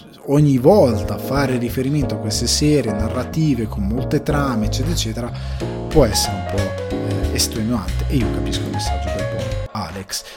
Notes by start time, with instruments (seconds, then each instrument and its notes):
0.38 upright bass F2
0.71 upright bass F#2
0.92 grand piano A#3 D#4 G#4 C5
1.03 upright bass G#2
1.24 grand piano A#3 D#4 G#4 C5
1.36 upright bass A#2
1.69 upright bass F2
2.01 upright bass G#2, grand piano A#3 D#4 G#4 C#5
2.34 upright bass C#2
2.66 upright bass D#2
2.87 grand piano A#3 D#4 G#4 C#5
2.99 upright bass F2
3.32 upright bass C#2
3.64 upright bass C2
3.97 upright bass A#1, grand piano A#3 D#4 G#4 C#5
4.17 muted upright bass stroke
4.29 upright bass C2, grand piano A#3 D#4 G#4 C5
4.50 muted upright bass stroke
4.63 upright bass G#1
4.95 upright bass A1
5.27 upright bass C2
5.60 upright bass A#1, grand piano F3 A#3 D#4 G#4, ride
5.92 upright bass C#2, hi-hat pedal, ride
6.12 grand piano G#5, ride
6.24 upright bass F2, grand piano F5, ride
6.46 grand piano D#5
6.57 upright bass F#2, grand piano C#5, hi-hat pedal, ride
6.78 grand piano B4, ride
6.90 upright bass G#2, grand piano D#3 G#3 C#4 F#4, ride
7.11 ride
7.22 upright bass D#2, hi-hat pedal
7.43 ride
7.55 upright bass C#2, ride
7.76 kick
7.87 upright bass B1, hi-hat pedal, ride
8.20 upright bass A#1, grand piano D#3 G#3 C#4 F4, ride
8.53 upright bass G#1, hi-hat pedal, ride
8.73 grand piano G#5, ride
8.85 upright bass C#2, grand piano F5, ride
9.06 grand piano D#5, snare
9.18 upright bass A#1, grand piano C#5, hi-hat pedal, ride
9.39 grand piano C5, snare, ride
9.51 upright bass G1, ride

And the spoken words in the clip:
ogni volta fare riferimento a queste serie narrative con molte trame eccetera eccetera può essere un po' eh, estenuante e io capisco il messaggio del buon Alex.